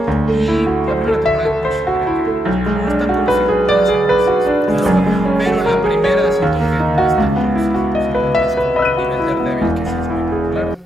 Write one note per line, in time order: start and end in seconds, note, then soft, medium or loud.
0.07 2.44 D2 medium
0.28 0.60 A3 medium
0.48 0.80 E4 medium
0.67 0.99 F#4 medium
0.88 1.20 C5 medium
1.07 1.39 A4 medium
1.26 1.58 E5 medium
1.45 1.78 A4 medium
1.65 1.98 C5 medium
1.87 2.19 F#4 medium
2.07 2.39 E4 medium
2.26 2.47 A3 medium
2.45 4.83 B1 medium
2.66 2.99 G#3 medium
2.87 3.20 D4 medium
3.09 3.41 F#4 medium
3.28 3.60 B4 medium
3.49 3.81 G#4 medium
3.69 4.01 D5 loud
3.88 4.20 G#4 medium
4.09 4.41 B4 medium
4.27 4.60 F#4 medium
4.47 4.79 D4 medium
4.68 4.88 G#3 medium
4.85 6.36 F#1 medium
4.85 6.37 F#2 medium
5.06 5.39 G#3 medium
5.25 5.57 C#4 medium
5.46 5.77 F#4 medium
5.66 5.97 A#4 medium
5.84 6.15 G#4 medium
6.04 6.34 C#5 medium
6.24 6.42 G#4 medium
6.42 7.15 D#2 medium
6.60 6.90 A#3 medium
6.80 7.10 D#4 medium
6.98 7.17 F#4 medium
7.18 9.61 C#2 medium
7.36 7.67 B3 medium
7.55 7.87 E4 medium
7.74 8.06 F#4 medium
7.95 8.27 D#5 medium
8.15 8.48 B4 medium
8.35 8.68 E5 medium
8.57 8.90 B4 medium
8.76 9.11 D#5 medium
8.76 9.60 B5 medium
8.76 9.62 E6 soft
8.82 9.63 F#6 soft
8.82 9.65 D#7 medium
8.97 9.33 F#4 medium
9.19 9.55 E4 medium
9.40 9.64 B3 medium
9.61 10.75 E1 medium
9.61 10.75 E2 medium
9.86 10.23 B3 medium
10.10 10.46 E4 medium
10.32 10.69 G#4 medium
10.56 10.75 D#5 medium